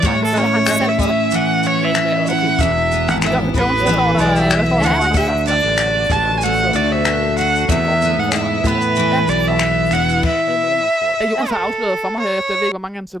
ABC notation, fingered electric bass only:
X:1
M:4/4
L:1/16
Q:"Swing 16ths" 1/4=94
K:Emix
V:1 name="Fingered electric bass" clef=bass
z16 | E,,,3 G,,,3 A,,,4 B,,,4 D,,2 | D,,3 A,,,3 A,,,4 D,,6 | E,,3 G,,3 A,,4 B,,,4 E,,,2 |
z16 |]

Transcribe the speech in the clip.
Det- bare en, det gør- jeg har det en gør det salt for dig. Men hvad, okay. Det er Dr. der Jones, det er hvad står har. der, hvad står der Ja, der foran os? det? Der, der er faktisk relativt mange, som, øh, som går på en forret mere Ja. frem for en dessert. Og jeg melder mig i koret. At Jonas har afsløret for mig her, efter jeg ved ikke, hvor mange af hans